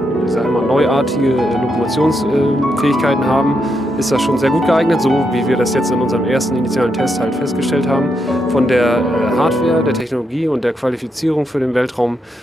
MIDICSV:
0, 0, Header, 1, 2, 480
1, 0, Start_track
1, 0, Tempo, 619195
1, 1567, Time_signature, 4, 2, 24, 8
1, 3482, Tempo, 629591
1, 5882, Tempo, 666667
1, 6842, Tempo, 718563
1, 7531, End_track
2, 0, Start_track
2, 0, Title_t, "Upright piano"
2, 0, Program_c, 0, 0
2, 0, Control_c, 0, 64, 127
2, 0, Note_on_c, 0, 39, 46
2, 0, Note_on_c, 0, 54, 40
2, 0, Note_on_c, 0, 59, 37
2, 0, Note_on_c, 0, 66, 40
2, 0, Note_on_c, 0, 68, 55
2, 0, Note_on_c, 0, 69, 67
2, 2, Note_on_c, 0, 51, 39
2, 112, Note_off_c, 0, 66, 0
2, 112, Note_on_c, 0, 66, 71
2, 122, Note_off_c, 0, 68, 0
2, 124, Note_off_c, 0, 54, 0
2, 124, Note_on_c, 0, 54, 42
2, 200, Note_off_c, 0, 51, 0
2, 234, Note_off_c, 0, 69, 0
2, 234, Note_on_c, 0, 69, 62
2, 242, Note_off_c, 0, 66, 0
2, 246, Note_on_c, 0, 51, 39
2, 321, Note_off_c, 0, 54, 0
2, 345, Note_on_c, 0, 71, 70
2, 359, Note_off_c, 0, 59, 0
2, 359, Note_on_c, 0, 59, 39
2, 363, Note_off_c, 0, 69, 0
2, 365, Note_on_c, 0, 66, 45
2, 442, Note_off_c, 0, 51, 0
2, 473, Note_off_c, 0, 59, 0
2, 476, Note_off_c, 0, 66, 0
2, 478, Note_off_c, 0, 71, 0
2, 479, Note_on_c, 0, 73, 66
2, 488, Note_on_c, 0, 54, 43
2, 583, Note_off_c, 0, 39, 0
2, 599, Note_on_c, 0, 71, 72
2, 605, Note_off_c, 0, 73, 0
2, 609, Note_off_c, 0, 54, 0
2, 610, Note_on_c, 0, 40, 51
2, 623, Control_c, 0, 64, 0
2, 726, Note_on_c, 0, 56, 46
2, 735, Control_c, 0, 64, 127
2, 846, Note_on_c, 0, 59, 36
2, 855, Note_on_c, 0, 64, 41
2, 916, Note_off_c, 0, 56, 0
2, 953, Note_off_c, 0, 59, 0
2, 958, Note_off_c, 0, 64, 0
2, 971, Note_on_c, 0, 47, 37
2, 1072, Note_on_c, 0, 80, 79
2, 1077, Note_off_c, 0, 71, 0
2, 1082, Note_on_c, 0, 56, 44
2, 1158, Note_off_c, 0, 47, 0
2, 1197, Note_off_c, 0, 80, 0
2, 1198, Note_on_c, 0, 78, 68
2, 1206, Note_on_c, 0, 47, 41
2, 1275, Note_off_c, 0, 56, 0
2, 1309, Note_on_c, 0, 80, 78
2, 1320, Note_on_c, 0, 59, 45
2, 1321, Note_off_c, 0, 78, 0
2, 1324, Note_on_c, 0, 64, 50
2, 1399, Note_off_c, 0, 47, 0
2, 1431, Note_off_c, 0, 59, 0
2, 1433, Note_off_c, 0, 64, 0
2, 1434, Note_on_c, 0, 81, 69
2, 1438, Note_off_c, 0, 80, 0
2, 1443, Note_on_c, 0, 56, 40
2, 1537, Note_off_c, 0, 40, 0
2, 1551, Note_on_c, 0, 83, 77
2, 1560, Note_off_c, 0, 81, 0
2, 1565, Note_off_c, 0, 56, 0
2, 1568, Note_on_c, 0, 38, 53
2, 1579, Control_c, 0, 64, 0
2, 1692, Control_c, 0, 64, 127
2, 1696, Note_on_c, 0, 56, 45
2, 1801, Note_on_c, 0, 59, 43
2, 1807, Note_on_c, 0, 64, 49
2, 1882, Note_off_c, 0, 56, 0
2, 1910, Note_off_c, 0, 59, 0
2, 1913, Note_off_c, 0, 64, 0
2, 1928, Note_on_c, 0, 50, 44
2, 2034, Note_on_c, 0, 85, 84
2, 2036, Note_off_c, 0, 83, 0
2, 2049, Note_on_c, 0, 56, 45
2, 2116, Note_off_c, 0, 50, 0
2, 2156, Note_on_c, 0, 86, 74
2, 2158, Note_off_c, 0, 85, 0
2, 2170, Note_on_c, 0, 50, 41
2, 2237, Note_off_c, 0, 56, 0
2, 2269, Note_on_c, 0, 83, 90
2, 2279, Note_off_c, 0, 86, 0
2, 2281, Note_on_c, 0, 59, 43
2, 2285, Note_on_c, 0, 64, 50
2, 2358, Note_off_c, 0, 50, 0
2, 2384, Note_on_c, 0, 80, 76
2, 2390, Note_off_c, 0, 59, 0
2, 2392, Note_off_c, 0, 64, 0
2, 2394, Note_on_c, 0, 56, 46
2, 2396, Note_off_c, 0, 83, 0
2, 2496, Note_off_c, 0, 38, 0
2, 2506, Note_on_c, 0, 81, 80
2, 2515, Note_off_c, 0, 80, 0
2, 2520, Note_off_c, 0, 56, 0
2, 2520, Note_on_c, 0, 37, 61
2, 2535, Control_c, 0, 64, 0
2, 2641, Note_on_c, 0, 57, 50
2, 2647, Control_c, 0, 64, 127
2, 2758, Note_on_c, 0, 61, 45
2, 2762, Note_on_c, 0, 64, 46
2, 2836, Note_off_c, 0, 57, 0
2, 2870, Note_off_c, 0, 61, 0
2, 2872, Note_off_c, 0, 64, 0
2, 2884, Note_on_c, 0, 49, 41
2, 2999, Note_on_c, 0, 57, 49
2, 3074, Note_off_c, 0, 49, 0
2, 3111, Note_on_c, 0, 49, 48
2, 3191, Note_off_c, 0, 57, 0
2, 3220, Note_on_c, 0, 83, 87
2, 3233, Note_off_c, 0, 81, 0
2, 3235, Note_on_c, 0, 61, 48
2, 3238, Note_on_c, 0, 64, 54
2, 3308, Note_off_c, 0, 49, 0
2, 3346, Note_off_c, 0, 61, 0
2, 3348, Note_off_c, 0, 64, 0
2, 3354, Note_on_c, 0, 57, 49
2, 3452, Note_off_c, 0, 37, 0
2, 3457, Note_on_c, 0, 81, 92
2, 3468, Note_on_c, 0, 42, 57
2, 3472, Note_off_c, 0, 83, 0
2, 3479, Note_off_c, 0, 57, 0
2, 3496, Control_c, 0, 64, 0
2, 3580, Note_on_c, 0, 78, 82
2, 3590, Note_off_c, 0, 81, 0
2, 3592, Note_on_c, 0, 57, 46
2, 3629, Control_c, 0, 64, 127
2, 3701, Note_on_c, 0, 81, 84
2, 3712, Note_off_c, 0, 78, 0
2, 3712, Note_on_c, 0, 62, 45
2, 3716, Note_on_c, 0, 69, 50
2, 3790, Note_off_c, 0, 57, 0
2, 3824, Note_on_c, 0, 80, 77
2, 3826, Note_off_c, 0, 62, 0
2, 3828, Note_off_c, 0, 69, 0
2, 3833, Note_off_c, 0, 81, 0
2, 3837, Note_on_c, 0, 54, 47
2, 3943, Note_on_c, 0, 78, 90
2, 3955, Note_on_c, 0, 57, 47
2, 3956, Note_off_c, 0, 80, 0
2, 4035, Note_off_c, 0, 54, 0
2, 4080, Note_on_c, 0, 54, 48
2, 4154, Note_off_c, 0, 57, 0
2, 4200, Note_on_c, 0, 62, 47
2, 4202, Note_on_c, 0, 69, 58
2, 4276, Note_off_c, 0, 54, 0
2, 4312, Note_off_c, 0, 62, 0
2, 4312, Note_off_c, 0, 69, 0
2, 4315, Note_on_c, 0, 57, 49
2, 4410, Note_off_c, 0, 42, 0
2, 4427, Note_on_c, 0, 81, 80
2, 4436, Note_off_c, 0, 78, 0
2, 4439, Note_on_c, 0, 42, 58
2, 4512, Note_off_c, 0, 57, 0
2, 4566, Note_on_c, 0, 54, 50
2, 4689, Note_on_c, 0, 62, 47
2, 4693, Note_on_c, 0, 69, 49
2, 4757, Note_off_c, 0, 54, 0
2, 4795, Note_off_c, 0, 62, 0
2, 4797, Note_off_c, 0, 69, 0
2, 4813, Note_on_c, 0, 57, 49
2, 4915, Note_off_c, 0, 81, 0
2, 4927, Note_on_c, 0, 54, 53
2, 5002, Note_off_c, 0, 57, 0
2, 5052, Note_on_c, 0, 57, 52
2, 5119, Note_off_c, 0, 54, 0
2, 5164, Note_on_c, 0, 62, 50
2, 5170, Note_on_c, 0, 69, 55
2, 5242, Note_off_c, 0, 57, 0
2, 5274, Note_off_c, 0, 62, 0
2, 5277, Note_off_c, 0, 69, 0
2, 5281, Note_on_c, 0, 54, 51
2, 5373, Note_off_c, 0, 42, 0
2, 5383, Note_on_c, 0, 78, 83
2, 5397, Note_on_c, 0, 42, 66
2, 5403, Note_off_c, 0, 54, 0
2, 5419, Control_c, 0, 64, 0
2, 5521, Note_on_c, 0, 59, 45
2, 5541, Control_c, 0, 64, 127
2, 5641, Note_on_c, 0, 62, 48
2, 5644, Note_on_c, 0, 69, 47
2, 5712, Note_off_c, 0, 59, 0
2, 5749, Note_off_c, 0, 62, 0
2, 5751, Note_off_c, 0, 69, 0
2, 5759, Note_on_c, 0, 54, 49
2, 5870, Note_on_c, 0, 59, 51
2, 5953, Note_off_c, 0, 54, 0
2, 5989, Note_on_c, 0, 54, 46
2, 6066, Note_off_c, 0, 59, 0
2, 6094, Note_on_c, 0, 74, 84
2, 6105, Note_on_c, 0, 62, 50
2, 6109, Note_on_c, 0, 69, 53
2, 6110, Note_off_c, 0, 78, 0
2, 6187, Note_off_c, 0, 54, 0
2, 6221, Note_off_c, 0, 62, 0
2, 6223, Note_off_c, 0, 69, 0
2, 6228, Note_on_c, 0, 59, 48
2, 6330, Note_off_c, 0, 42, 0
2, 6340, Note_on_c, 0, 73, 84
2, 6348, Note_off_c, 0, 74, 0
2, 6351, Note_on_c, 0, 40, 60
2, 6355, Note_off_c, 0, 59, 0
2, 6377, Control_c, 0, 64, 0
2, 6475, Control_c, 0, 64, 127
2, 6476, Note_on_c, 0, 57, 45
2, 6595, Note_on_c, 0, 61, 39
2, 6596, Note_on_c, 0, 69, 46
2, 6672, Note_off_c, 0, 57, 0
2, 6707, Note_off_c, 0, 61, 0
2, 6707, Note_off_c, 0, 69, 0
2, 6710, Note_on_c, 0, 52, 42
2, 6819, Note_off_c, 0, 40, 0
2, 6830, Note_on_c, 0, 40, 60
2, 6833, Note_off_c, 0, 73, 0
2, 6833, Note_on_c, 0, 71, 60
2, 6838, Note_off_c, 0, 52, 0
2, 6858, Control_c, 0, 64, 0
2, 6892, Note_on_c, 0, 73, 63
2, 6894, Note_off_c, 0, 71, 0
2, 6951, Note_on_c, 0, 71, 66
2, 6952, Note_off_c, 0, 73, 0
2, 6954, Note_on_c, 0, 56, 43
2, 6971, Control_c, 0, 64, 127
2, 7003, Note_on_c, 0, 73, 69
2, 7010, Note_off_c, 0, 71, 0
2, 7063, Note_on_c, 0, 71, 61
2, 7065, Note_off_c, 0, 73, 0
2, 7066, Note_on_c, 0, 62, 42
2, 7071, Note_on_c, 0, 66, 49
2, 7116, Note_on_c, 0, 73, 69
2, 7125, Note_off_c, 0, 71, 0
2, 7145, Note_off_c, 0, 56, 0
2, 7159, Note_on_c, 0, 71, 77
2, 7178, Note_off_c, 0, 62, 0
2, 7181, Note_off_c, 0, 66, 0
2, 7181, Note_off_c, 0, 73, 0
2, 7188, Note_on_c, 0, 47, 42
2, 7297, Note_off_c, 0, 40, 0
2, 7299, Note_on_c, 0, 69, 67
2, 7304, Note_off_c, 0, 71, 0
2, 7311, Note_on_c, 0, 45, 50
2, 7315, Note_off_c, 0, 47, 0
2, 7330, Control_c, 0, 64, 0
2, 7436, Note_on_c, 0, 57, 44
2, 7463, Control_c, 0, 64, 127
2, 7531, Note_off_c, 0, 45, 0
2, 7531, Note_off_c, 0, 57, 0
2, 7531, Note_off_c, 0, 69, 0
2, 7531, End_track
0, 0, End_of_file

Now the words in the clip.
ich sag mal, neuartige äh, Lokomotionsfähigkeiten äh, haben, ist das schon sehr gut geeignet, so wie wir das jetzt in unserem ersten initialen Test halt festgestellt haben. Von der äh, Hardware, der Technologie und der Qualifizierung für den Weltraum